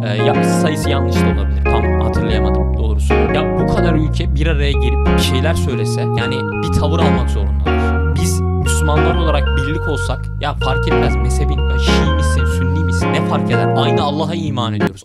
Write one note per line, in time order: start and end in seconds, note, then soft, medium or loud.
0.00 0.33 A#2 medium
0.18 0.34 G#3 medium
0.18 0.34 C#4 medium
0.18 0.34 F4 medium
0.18 0.34 G#4 medium
0.34 0.81 G#2 medium
0.34 0.63 F3 medium
0.34 0.67 F3 medium
0.34 0.63 G#3 medium
0.34 0.66 A#3 medium
0.34 0.64 C#4 medium
0.34 0.67 C#4 medium
0.34 0.66 F4 medium
0.67 0.83 D#3 medium
0.67 0.82 D#4 medium
0.83 1.30 F2 medium
0.83 1.15 F3 medium
0.83 1.15 A#3 medium
0.83 1.15 C#4 medium
0.83 1.15 F4 medium
1.15 1.30 F3 medium
1.15 1.30 G#3 medium
1.15 1.30 C#4 medium
1.31 1.78 C#2 medium
1.65 1.80 G#3 medium
1.65 1.81 C#4 medium
1.65 1.80 F4 medium
1.65 1.80 G#4 medium
1.79 2.10 D#2 medium
1.79 2.13 F#4 medium
1.83 2.13 F#3 medium
1.83 2.13 C#4 medium
1.83 2.14 D#4 medium
2.12 2.20 D#2 soft
2.12 2.30 D#3 medium
2.12 2.30 F#3 medium
2.12 2.30 A#3 medium
2.12 2.30 D#4 medium
2.28 2.76 C2 medium
2.28 2.62 F#3 medium
2.28 2.62 F#4 medium
2.32 2.62 C#4 medium
2.32 2.62 D#4 medium
2.77 3.25 C#2 medium
3.10 3.25 D#3 medium
3.10 3.26 G#3 medium
3.10 3.25 A#3 medium
3.10 3.25 C#4 medium
3.10 3.25 F#4 medium
3.10 3.26 G#4 medium
3.27 3.74 G#1 medium
3.27 3.59 F#3 medium
3.27 3.60 C#4 medium
3.27 3.58 D#4 medium
3.27 3.59 F#4 medium
3.59 3.75 D#3 medium
3.59 3.75 F#3 medium
3.59 3.75 A#3 medium
3.59 3.75 D#4 medium
3.75 4.22 A#1 medium
3.75 3.96 F3 medium
3.75 3.96 A#3 medium
3.75 3.96 C#4 medium
3.75 3.96 F4 medium
4.24 4.71 C2 medium
4.72 5.20 C#2 medium
4.72 5.19 G#4 medium
5.06 5.20 F3 medium
5.06 5.21 G#3 medium
5.06 5.21 C#4 medium
5.21 5.69 F2 medium
5.21 5.68 F4 medium
5.69 6.17 A#2 medium
5.69 6.17 G#4 medium
6.17 6.66 G#2 medium
6.17 6.52 A#4 medium
6.52 7.13 G#4 medium
6.68 7.15 F2 medium
7.00 7.15 F3 medium
7.00 7.16 G#3 medium
7.00 7.16 C#4 medium
7.16 7.64 C#2 medium
7.65 8.13 D#2 medium
7.65 7.95 D#3 medium
7.65 7.95 A#3 medium
7.65 7.95 C#4 medium
7.65 7.96 F#4 medium
7.65 8.12 A#4 medium
8.14 8.61 F2 medium
8.18 8.62 F#4 medium
8.63 9.10 D#2 medium
8.63 9.10 A#4 medium
8.96 9.10 D#3 medium
8.96 9.11 A#3 medium
8.96 9.11 C#4 medium
8.96 9.11 F#4 medium
9.12 9.59 C#2 medium
9.12 9.45 C5 medium
9.47 10.06 A#4 medium
9.60 10.08 F#1 medium
10.09 10.56 G#1 medium
10.58 11.05 A#1 medium
10.58 11.05 A#4 medium
10.91 11.05 D#3 medium
10.91 11.05 A#3 medium
10.91 11.06 C#4 medium
10.91 11.06 F#4 medium
11.06 11.54 C2 medium
11.06 11.53 F#4 medium
11.55 12.02 C#2 medium
11.55 12.02 A#4 medium
11.87 12.02 F3 medium
11.87 12.03 G#3 medium
11.87 12.03 C#4 medium
12.04 12.51 D#2 loud
12.04 12.37 C5 medium
12.39 12.99 A#4 medium
12.53 13.00 F2 medium
13.01 13.48 G#2 medium
13.01 13.76 F3 medium
13.01 13.77 G#3 medium
13.01 13.77 C#4 medium
13.50 13.97 A#2 medium
13.50 13.84 A#3 medium
13.50 13.84 C#4 medium
13.50 13.83 F4 medium
13.50 13.83 A#4 medium
13.85 14.00 G#3 medium
13.85 14.00 C#4 medium
13.85 14.00 F4 medium
13.85 14.00 G#4 medium
13.99 14.46 G2 medium
14.48 14.87 G#2 medium
14.80 14.87 F3 medium
14.80 14.87 G#3 medium
14.80 14.87 C#4 medium